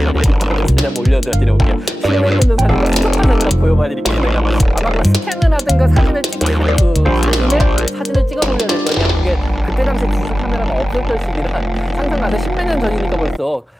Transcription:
Already playing: wobble bass D2, analog synth pad G3 C4 D4 A#4
0.14 wobble bass D2
0.24 wobble bass G1, analog synth pad F4, kick, closed hi-hat
0.41 closed hi-hat
0.51 cross-stick
0.68 fingered electric bass C2, closed hi-hat
0.78 snare, closed hi-hat
0.96 closed hi-hat
1.05 kick
1.23 closed hi-hat
1.33 fingered electric bass G1, synth pluck F5, closed hi-hat
1.60 wobble bass F1, tine electric piano A#3 D4 F4 A4, synth pluck G5, kick
1.88 snare, closed hi-hat
2.04 wobble bass G2, synth pluck D5
2.13 synth pluck D5
2.32 cross-stick
2.41 analog synth pad A3 D#4 C5, kick, closed hi-hat
2.58 fingered electric bass A1, synth pluck G5, closed hi-hat
2.69 wobble bass F1, tine electric piano C4 D#4 G4 A4, cross-stick
2.86 closed hi-hat
2.93 snare, closed hi-hat
2.96 closed hi-hat
3.02 closed hi-hat
3.13 closed hi-hat
3.23 tine electric piano C4 D#4 G4 A4, kick
3.41 closed hi-hat
3.51 fingered electric bass F1, closed hi-hat
4.05 wobble bass A1, snare, closed hi-hat
4.23 cross-stick
4.60 wobble bass D#1, analog synth pad G3, kick, closed hi-hat
4.78 closed hi-hat
4.87 cross-stick
5.05 fingered electric bass G2, closed hi-hat
5.15 snare, closed hi-hat
5.32 closed hi-hat
5.42 kick
5.59 closed hi-hat
5.69 fingered electric bass D#2, synth pluck F5, closed hi-hat
5.96 wobble bass C2, tine electric piano C4 F4 G4 A#4, synth pluck G5, kick
6.24 snare, closed hi-hat
6.33 closed hi-hat
6.41 wobble bass D#2, closed hi-hat
6.46 closed hi-hat
6.68 synth pluck D5, cross-stick
6.78 analog synth pad D4 A#4, synth pluck D5, kick, closed hi-hat
6.96 fingered electric bass D2, closed hi-hat
7.05 wobble bass A#1, tine electric piano D4 F4 G4 C5, cross-stick
7.23 closed hi-hat
7.33 snare, closed hi-hat
7.50 closed hi-hat
7.60 tine electric piano D4 F4 G4 C5, synth pluck D5, kick, snare
7.78 closed hi-hat
7.88 closed hi-hat
8.05 closed hi-hat
8.15 synth pluck C5, kick
8.33 synth pluck C5
8.42 wobble bass G1, snare, closed hi-hat
8.60 snare, closed hi-hat
8.69 tine electric piano D4 F4 G4 D5, snare
8.87 snare, closed hi-hat
8.89 snare
8.92 snare
8.94 wobble bass G1, snare
8.96 analog synth pad G3 D4 F4 A#4, snare, crash, sub drop
9.01 snare
9.05 snare
9.09 snare
11.14 wobble bass F1, analog synth pad A3 D#4 C5
13.31 wobble bass D#1, analog synth pad G3

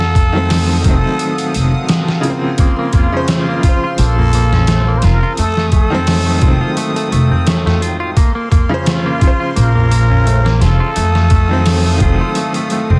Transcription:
Already playing: upright bass F2, muted trumpet A4, string section A4 F5 F#5 D#6
0.00 snare
0.15 kick, closed hi-hat
0.33 upright piano D#3 F#3 A3
0.37 upright piano C4
0.50 snare, open hi-hat
0.82 upright bass F1, upright piano D#3 F#3, kick, closed hi-hat
0.87 upright piano A3 C4, muted trumpet A4
1.19 closed hi-hat
1.38 closed hi-hat
1.54 upright bass F1, closed hi-hat
1.89 snare, closed hi-hat
2.08 snare
2.21 upright piano C#3 F3, closed hi-hat
2.27 upright piano A#3 C4
2.58 clean electric guitar A#3, string section C6, kick, closed hi-hat
2.79 clean electric guitar A#3
2.93 clean electric guitar A#3, muted trumpet F4, kick, closed hi-hat, tabla ge
3.12 upright piano C#3 F3, clean electric guitar C#4
3.17 upright piano C5
3.23 muted trumpet F#4
3.28 clean electric guitar A3, muted trumpet F4, snare, closed hi-hat, tabla na
3.48 clean electric guitar A#3
3.60 upright piano C#3 F3, kick, closed hi-hat
3.65 clean electric guitar F4
3.69 upright piano C5
3.84 clean electric guitar F4
3.98 upright bass A#1, clean electric guitar A#3, muted trumpet A4, closed hi-hat
4.17 clean electric guitar A#3, tabla ge
4.33 clean electric guitar A#3, closed hi-hat
4.52 clean electric guitar C#4, snare, tabla ge
4.67 clean electric guitar A3, snare, closed hi-hat, tabla na
4.88 clean electric guitar A#3
4.98 muted trumpet C5, closed hi-hat
5.03 upright bass F1, clean electric guitar F4, muted trumpet A#4, snare
5.23 clean electric guitar F4
5.37 upright bass F2, clean electric guitar A3, string section A4 D#6, muted trumpet A4, closed hi-hat
5.57 clean electric guitar A3, snare
5.72 clean electric guitar A3, muted trumpet A4, kick, closed hi-hat, tabla ge
5.90 upright piano D#3 F#3 A3, clean electric guitar C4
5.94 upright piano C4
6.07 clean electric guitar A3, snare, open hi-hat, tabla na
6.26 clean electric guitar A3
6.39 upright bass F1, upright piano D#3 F#3, clean electric guitar F4, kick, closed hi-hat
6.44 upright piano A3 C4
6.61 clean electric guitar F4
6.77 clean electric guitar A3, closed hi-hat
6.96 clean electric guitar A3, closed hi-hat
7.12 upright bass F1, clean electric guitar A3, closed hi-hat
7.31 clean electric guitar C4, tabla ge
7.47 clean electric guitar A3, snare, closed hi-hat, tabla na
7.66 clean electric guitar A3, snare, tabla ge
7.82 clean electric guitar F4, closed hi-hat
8.00 clean electric guitar F4
8.16 clean electric guitar A#3, string section F5 C6, kick, closed hi-hat
8.35 clean electric guitar A#3
8.52 clean electric guitar A#3, kick, closed hi-hat, tabla ge
8.69 upright piano C#3 F3, clean electric guitar C#4
8.74 upright piano C5
8.86 clean electric guitar A3, muted trumpet F4, snare, closed hi-hat, tabla na
9.06 clean electric guitar A#3
9.18 upright piano C#3 F3, clean electric guitar F4, kick, closed hi-hat
9.27 upright piano C5
9.40 clean electric guitar F4
9.56 upright bass A#1, clean electric guitar A#3, muted trumpet A#4, closed hi-hat
9.75 clean electric guitar A#3, tabla ge
9.91 clean electric guitar A#3, closed hi-hat
10.10 clean electric guitar C#4, tabla ge
10.26 clean electric guitar A3, closed hi-hat, tabla na
10.45 clean electric guitar A#3, snare
10.61 upright bass F1, clean electric guitar F4, muted trumpet A4, snare, closed hi-hat
10.80 clean electric guitar F4
10.95 upright bass F2, clean electric guitar A3, string section A4 F5 D#6, closed hi-hat
11.15 clean electric guitar A3, snare
11.30 clean electric guitar A3, kick, closed hi-hat, tabla ge
11.49 upright piano D#3 F#3 A3, clean electric guitar C4
11.53 upright piano C4
11.66 clean electric guitar A3, snare, open hi-hat, tabla na
11.86 clean electric guitar A3
11.98 upright bass F1, upright piano D#3 F#3, kick, closed hi-hat
12.02 upright piano A3, clean electric guitar F4, muted trumpet A4
12.06 upright piano C4
12.21 clean electric guitar F4
12.35 clean electric guitar A3, closed hi-hat
12.54 clean electric guitar A3, closed hi-hat
12.70 clean electric guitar A3, closed hi-hat
12.90 upright bass C2, clean electric guitar C4, tabla ge

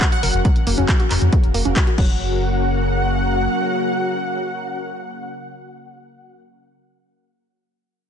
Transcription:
0.01 analog synth pad C#3 F#3 A#3 F#4, synth arpeggio sound F#4, kick, clap, closed hi-hat
0.12 synth arpeggio sound F#4, supersaw synth F#5, closed hi-hat
0.23 analog synth bass F#1, analog synth pad C#3 F#3 A#3 F#4, synth arpeggio sound A#4, open hi-hat
0.34 analog synth bass F#1, closed hi-hat
0.45 analog synth pad C#3 F#3 A#3 F#4, synth arpeggio sound F#3, kick, closed hi-hat
0.56 closed hi-hat
0.67 analog synth bass F#1, analog synth pad C#3 F#3 A#3 F#4, synth arpeggio sound A#3, open hi-hat
0.78 analog synth bass F#1, synth arpeggio sound C#4, closed hi-hat
0.89 analog synth pad C#3 F#3 A#3 F#4, synth arpeggio sound F#4, kick, clap, closed hi-hat
1.00 synth arpeggio sound F#4, closed hi-hat
1.11 analog synth bass F#1, analog synth pad C#3 F#3 A#3 F#4, synth arpeggio sound A#4, clap, open hi-hat
1.22 analog synth bass F#2, closed hi-hat
1.32 analog synth pad C#3 F#3 A#3 F#4, synth arpeggio sound F#3, kick, closed hi-hat
1.44 analog synth bass F#1, closed hi-hat
1.54 analog synth bass F#1, analog synth pad C#3 F#3 A#3 F#4, synth arpeggio sound A#3, open hi-hat
1.65 analog synth bass F#1, synth arpeggio sound C#4, closed hi-hat
1.76 analog synth pad C#3 F#3 A#3 F#4, synth arpeggio sound F#4, kick, clap, closed hi-hat
1.87 synth arpeggio sound F#4, closed hi-hat
1.98 analog synth bass F#1, analog synth pad C#3 F#3 A#3 F#4, synth arpeggio sound F#3, supersaw synth F#5, kick, crash

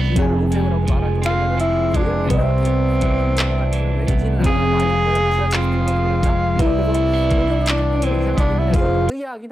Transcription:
Already playing: fingered electric bass C2, fm electric piano C3 E4 B4 D5, clean electric guitar C3 E3 D4
0.00 clean electric guitar B3
0.12 fm electric piano F3
0.16 fingered electric bass F1, clean electric guitar F2, fm electric piano C4 G#4, kick, closed hi-hat
0.22 fm electric piano G#5
0.52 clean electric guitar G#3, closed hi-hat
0.87 clean electric guitar F3, kick, closed hi-hat
1.22 clean electric guitar C4, tenor saxophone F4, closed hi-hat
1.26 finger snap
1.58 clean electric guitar F3, tenor saxophone E4, closed hi-hat
1.94 clean electric guitar G#3, tenor saxophone D4, kick, closed hi-hat
2.27 fm electric piano C3 B4, clean electric guitar C3, tenor saxophone C4, kick, closed hi-hat
2.31 fingered electric bass C2, fm electric piano D5
2.37 fm electric piano D#5
2.44 fm electric piano E5
2.65 clean electric guitar B3, closed hi-hat
3.01 clean electric guitar E3, kick, closed hi-hat
3.37 clean electric guitar D4, clap, closed hi-hat
3.73 clean electric guitar E3, closed hi-hat
4.07 fingered electric bass C2, clean electric guitar B3, kick, closed hi-hat
4.40 clean electric guitar F2, fm electric piano F3 C4
4.44 fingered electric bass F1, tenor saxophone G#4, fm electric piano G#4, kick, closed hi-hat
4.50 fm electric piano F5
4.80 clean electric guitar G#3, closed hi-hat
5.15 clean electric guitar F3, closed hi-hat
5.51 clean electric guitar C4, tenor saxophone F4, clap, closed hi-hat
5.87 clean electric guitar F3, closed hi-hat
6.23 clean electric guitar G#3, kick, closed hi-hat
6.56 fm electric piano C3 B4, clean electric guitar C3, kick, closed hi-hat
6.60 fingered electric bass C2, tenor saxophone E4, fm electric piano E4
6.66 fm electric piano D5
6.94 clean electric guitar A3, closed hi-hat
7.13 clean electric guitar B3
7.30 clean electric guitar E3, kick, closed hi-hat
7.66 clean electric guitar D4, tenor saxophone D4, clap, closed hi-hat
8.02 clean electric guitar E3, tenor saxophone C4, closed hi-hat
8.37 fingered electric bass C2, clean electric guitar B3, tenor saxophone D4, kick, closed hi-hat
8.58 tenor saxophone E4
8.70 clean electric guitar F2, fm electric piano F3 F4, kick, closed hi-hat
8.75 fingered electric bass F1, tenor saxophone F4, fm electric piano G#4
8.81 fm electric piano C5

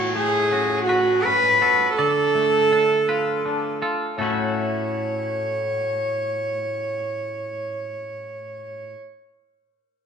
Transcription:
Already playing: clean electric guitar A2 C#5, cello F#4
0.15 clean electric guitar A3, cello G#4
0.51 clean electric guitar C#4 F#4
0.86 cello F#4, clean electric guitar F#4 B4
1.24 clean electric guitar C#4, cello B4
1.61 clean electric guitar F#4 A4
1.96 clean electric guitar D3 D5, cello A4
2.35 clean electric guitar A3
2.72 clean electric guitar D4 A4
3.09 clean electric guitar F4 B4
3.45 clean electric guitar D4
3.82 clean electric guitar F4 A4
4.18 clean electric guitar A2 A3 C#4 E4 F#4 A4, cello C#5

